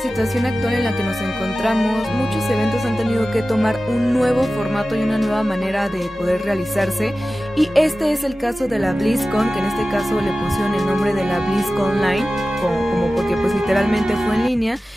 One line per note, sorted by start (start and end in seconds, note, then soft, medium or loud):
0.00 0.12 D#4 soft
0.00 0.12 C5 soft
0.00 0.11 A#5 medium
0.10 0.90 G2 soft
0.10 0.38 G3 soft
0.10 1.06 A#4 soft
0.10 1.57 G5 medium
0.37 0.63 A#3 soft
0.61 0.86 C#4 soft
0.85 1.10 D#4 soft
1.06 1.35 C#4 soft
1.06 2.05 D#5 soft
1.33 1.59 A#3 soft
1.55 1.83 G3 soft
1.55 2.05 A#5 medium
1.81 2.05 A#3 soft
2.03 2.88 G#2 soft
2.03 2.33 F3 soft
2.03 3.08 C#5 soft
2.03 3.08 G#5 medium
2.31 2.58 G#3 soft
2.56 2.83 C#4 soft
2.81 3.07 F4 soft
3.05 3.98 G#2 soft
3.05 3.34 G#3 soft
3.05 4.17 C5 soft
3.05 3.62 F5 soft
3.33 3.63 C4 soft
3.60 3.89 D#4 soft
3.60 4.17 D#5 soft
3.88 4.17 F#4 soft
4.16 5.13 C#3 soft
4.16 4.47 F3 soft
4.16 8.11 C#5 soft
4.16 5.36 D#5 soft
4.45 4.75 G#3 soft
4.74 5.05 C#4 soft
5.04 5.32 F4 soft
5.31 5.62 C#4 soft
5.31 8.15 C#5 soft
5.60 5.90 G#3 soft
5.88 6.18 F3 soft
6.17 6.45 G#3 soft
6.46 7.40 G#2 soft
6.46 6.76 C#4 soft
6.74 7.04 F4 soft
7.02 7.33 C#4 soft
7.31 7.61 G#3 soft
7.59 7.88 F3 soft
7.87 8.16 G#3 soft
8.15 8.44 C#4 soft
8.42 8.68 F4 soft
8.68 9.58 C#2 soft
8.68 9.21 C#4 soft
9.19 9.73 F#4 medium
9.19 10.18 G#5 soft
9.19 10.18 C#6 soft
9.70 10.58 C#2 soft
9.70 10.71 F4 soft
10.19 11.17 G#5 soft
10.19 11.17 C#6 soft
10.70 11.57 C#2 soft
10.70 11.18 G#4 medium
11.18 11.67 F#4 medium
11.18 12.16 G#5 soft
11.18 12.16 C#6 soft
11.68 12.56 C#2 soft
11.68 12.20 G#4 medium
12.18 12.69 C5 medium
12.18 12.66 G#5 soft
12.18 12.66 C#6 soft
12.67 13.52 D#2 soft
12.67 13.18 A#4 soft
12.67 13.15 G#5 soft
12.67 13.15 C6 soft
13.15 13.65 G#4 medium
13.15 14.08 G#5 soft
13.15 14.08 C6 soft
13.63 14.46 D#2 soft
13.63 14.48 F#4 medium
14.09 14.48 G#5 soft
14.09 14.48 C6 soft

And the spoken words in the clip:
situación actual en la que nos encontramos, muchos eventos han tenido que tomar un nuevo formato y una nueva manera de poder realizarse y este es el caso de la BlizzCon, que en este caso le pusieron el nombre de la BlizzCon Online, como, porque pues literalmente fue en línea